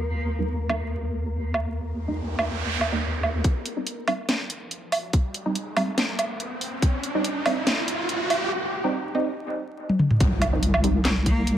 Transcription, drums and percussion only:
0.70 low woodblock
1.54 low woodblock
2.39 low woodblock
2.81 low woodblock
3.23 low woodblock
3.44 kick, closed hi-hat
3.65 closed hi-hat
3.87 closed hi-hat
4.08 open hi-hat, low woodblock
4.29 snare, closed hi-hat
4.50 closed hi-hat
4.71 closed hi-hat
4.92 open hi-hat, low woodblock
5.13 kick, closed hi-hat
5.34 closed hi-hat
5.55 closed hi-hat
5.77 open hi-hat, low woodblock
5.98 snare, closed hi-hat
6.19 closed hi-hat, low woodblock
6.40 closed hi-hat
6.61 open hi-hat
6.82 kick, closed hi-hat
7.03 closed hi-hat
7.24 closed hi-hat
7.46 open hi-hat, low woodblock
7.67 snare, closed hi-hat
7.88 closed hi-hat
8.09 closed hi-hat
8.30 open hi-hat, low woodblock
9.89 high tom
9.99 mid tom
10.11 mid tom
10.20 kick, closed hi-hat
10.42 closed hi-hat, low woodblock
10.63 closed hi-hat
10.74 low woodblock
10.84 closed hi-hat
11.05 snare, clap, closed hi-hat
11.26 kick, closed hi-hat
11.47 closed hi-hat

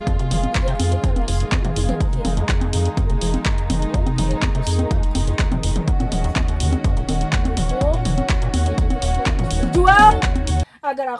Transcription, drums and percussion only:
0.07 kick, closed hi-hat, high conga
0.19 closed hi-hat
0.31 open hi-hat, mid tom
0.44 closed hi-hat, high conga
0.55 kick, clap, closed hi-hat
0.68 closed hi-hat
0.80 open hi-hat, high conga
0.92 closed hi-hat
1.04 kick, closed hi-hat
1.16 closed hi-hat, high conga
1.28 open hi-hat
1.40 closed hi-hat
1.52 kick, clap, closed hi-hat, high conga
1.65 closed hi-hat, mid tom
1.76 open hi-hat
1.89 closed hi-hat, mid tom, high conga
2.00 kick, closed hi-hat
2.13 closed hi-hat
2.25 open hi-hat, mid tom, high conga
2.37 closed hi-hat
2.49 kick, clap, closed hi-hat
2.61 closed hi-hat, high conga
2.73 open hi-hat
2.85 closed hi-hat
2.97 kick, closed hi-hat, high conga
3.10 closed hi-hat
3.21 open hi-hat
3.34 closed hi-hat, high conga
3.45 kick, clap, closed hi-hat
3.58 closed hi-hat
3.70 open hi-hat, mid tom, high conga
3.82 closed hi-hat
3.94 kick, closed hi-hat
4.07 closed hi-hat, high conga
4.18 open hi-hat, mid tom
4.31 closed hi-hat
4.42 kick, clap, closed hi-hat, high conga
4.55 closed hi-hat
4.67 open hi-hat
4.79 closed hi-hat, high conga
4.91 kick, closed hi-hat
5.03 closed hi-hat
5.15 open hi-hat, high conga
5.27 closed hi-hat
5.39 kick, clap, closed hi-hat
5.52 closed hi-hat, mid tom, high conga
5.63 open hi-hat
5.76 closed hi-hat, mid tom
5.88 kick, closed hi-hat
6.00 closed hi-hat, high conga
6.12 open hi-hat, mid tom
6.24 closed hi-hat
6.36 kick, clap, closed hi-hat, high conga
6.48 closed hi-hat
6.60 open hi-hat
6.73 closed hi-hat, high conga
6.84 kick, closed hi-hat
6.97 closed hi-hat
7.09 open hi-hat, high conga
7.21 closed hi-hat
7.33 kick, clap, closed hi-hat
7.45 closed hi-hat, high conga
7.57 open hi-hat, mid tom
7.69 closed hi-hat
7.81 kick, closed hi-hat, high conga
7.94 closed hi-hat
8.05 open hi-hat, mid tom
8.18 closed hi-hat, high conga
8.29 kick, clap, closed hi-hat
8.42 closed hi-hat
8.54 open hi-hat, high conga
8.66 closed hi-hat
8.78 kick, closed hi-hat
8.90 closed hi-hat, high conga
9.02 open hi-hat
9.15 closed hi-hat
9.26 kick, clap, closed hi-hat, high conga
9.39 closed hi-hat, mid tom
9.51 open hi-hat
9.63 closed hi-hat, mid tom, high conga
9.75 kick, closed hi-hat
9.87 closed hi-hat
9.99 open hi-hat, mid tom, high conga
10.11 closed hi-hat
10.23 kick, clap, closed hi-hat
10.36 closed hi-hat, high conga
10.47 open hi-hat
10.60 closed hi-hat

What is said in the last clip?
Jadi aku tuh ngerasa aku tidak kehilangan apa pun karena aku year justru aku tuh merasa makin banyak yang mendukung dan juga aku harus berjuang agar